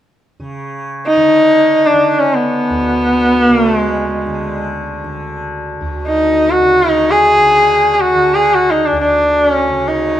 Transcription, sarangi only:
1.07 1.88 D#4 medium
1.86 2.14 D4 medium
2.14 2.21 D4 soft
2.19 2.36 C#4 medium
2.35 3.47 B3 medium
3.47 3.66 A#3 medium
3.66 3.85 A3 medium
3.85 4.61 G#3 medium
6.07 6.52 D#4 medium
6.51 6.92 F#4 medium
6.92 7.12 D#4 medium
7.11 7.93 G#4 medium
7.93 8.02 G#4 medium
8.00 8.36 F#4 medium
8.34 8.56 G#4 medium
8.54 8.72 F#4 medium
8.71 8.87 D#4 medium
8.86 9.00 D4 medium
9.01 9.49 D4 medium
9.49 9.90 C#4 medium
9.88 10.19 D#4 medium

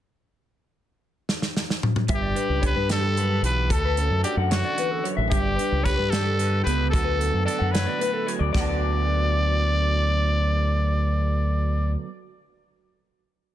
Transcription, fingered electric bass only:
2.09 2.34 G1 medium
2.49 2.74 C#2 medium
2.76 3.39 G2 medium
3.42 3.70 B1 medium
3.70 4.08 D2 loud
4.10 4.23 F#2 medium
4.37 4.62 F#2 medium
5.18 5.30 A1 medium
5.32 5.56 G1 medium
5.72 5.97 C#2 medium
5.99 6.62 G2 medium
6.66 6.93 C#2 medium
6.93 7.30 D2 medium
7.34 7.46 F#2 medium
7.61 7.85 F#2 medium
8.40 8.53 D2 medium
8.55 11.95 D2 medium

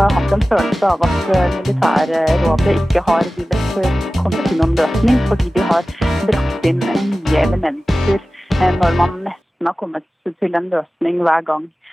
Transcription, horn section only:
0.59 0.67 G3 medium
0.59 0.67 E4 medium
0.59 0.68 A#4 loud
1.04 1.45 G3 loud
1.04 1.45 E4 loud
1.04 1.45 A#4 loud
5.57 5.66 G3 loud
5.57 5.66 E4 medium
5.57 5.66 A#4 loud
6.02 6.22 G3 loud
6.02 6.22 E4 loud
6.02 6.22 A#4 loud

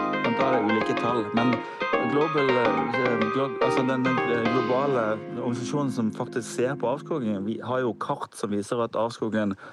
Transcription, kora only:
0.00 0.24 A#4 medium
0.00 0.13 C5 medium
0.00 0.76 D#5 medium
0.13 0.69 C5 medium
0.25 1.37 A#4 medium
0.69 1.81 C5 medium
0.81 2.17 G#4 medium
1.37 2.49 A#4 medium
1.81 1.99 C5 medium
1.93 2.43 C#5 medium
2.37 2.93 C5 medium
2.49 3.61 A#4 medium
2.94 4.05 C5 medium
3.05 4.47 G4 medium
3.61 4.89 A#4 medium
4.06 4.23 C5 medium
4.17 4.51 C#5 medium
4.45 6.10 C5 medium

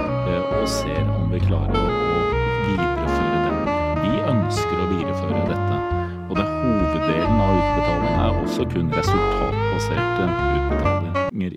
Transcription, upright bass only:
0.06 0.34 B1 medium
0.36 muted upright bass stroke soft
0.51 0.95 A1 medium
0.95 1.39 G#1 medium
1.40 1.84 F#1 loud
1.85 2.29 A#1 medium
2.30 2.74 B1 medium
2.75 3.19 C#2 medium
3.20 3.64 D#2 medium
3.64 3.80 F2 medium
3.80 3.95 D#2 medium
3.96 4.09 C2 medium
4.10 4.54 G#2 medium
4.56 4.99 E2 medium
5.00 5.43 F#2 medium
5.46 5.73 G2 medium
5.76 muted upright bass stroke soft
5.90 6.34 F2 medium
6.35 6.78 D#2 medium
6.79 7.23 D2 medium
7.25 7.68 G1 medium
7.70 8.13 A1 medium
8.15 8.42 F1 medium
8.43 muted upright bass stroke soft
8.59 9.03 E1 medium
9.04 9.47 F#1 loud
9.49 9.92 G#1 medium
9.94 10.37 A#1 medium
10.39 10.82 C#2 medium
10.84 11.27 F#2 medium

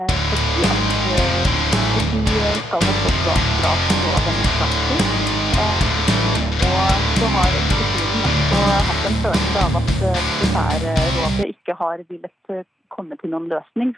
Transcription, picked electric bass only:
0.09 0.60 D1 loud
0.64 1.14 G#1 medium
1.18 1.43 F1 medium
1.45 1.71 D1 medium
1.73 1.98 A1 loud
2.00 2.25 D1 medium
2.27 2.52 D1 medium
2.81 3.07 G1 loud
3.08 3.34 F1 medium
3.35 3.61 D1 medium
3.62 4.13 F1 medium
4.17 4.43 G#1 medium
4.44 4.95 D1 medium
4.99 5.50 G#1 medium
5.54 5.79 F1 loud
5.81 6.06 D1 medium
6.08 6.34 A1 loud
6.35 6.61 D1 medium
6.63 6.88 F1 medium
6.89 7.15 D1 medium
7.17 7.42 C2 medium
7.44 7.69 D1 medium
7.71 8.22 G1 medium
8.25 8.51 D1 medium
8.53 8.78 C2 medium
8.80 8.99 D1 medium
9.08 9.27 D1 medium
9.34 9.54 D1 medium
9.61 9.81 D1 medium
9.88 10.27 D1 medium
10.42 10.81 D1 medium
10.97 11.17 C2 loud
11.24 11.43 C2 medium

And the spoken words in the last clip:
fordi at de skal ha stått bak drap på demonstranter. Og så har opposisjonen også hatt en følelse av at eh, militærrådet ikke har villet eh, komme til noen løsning,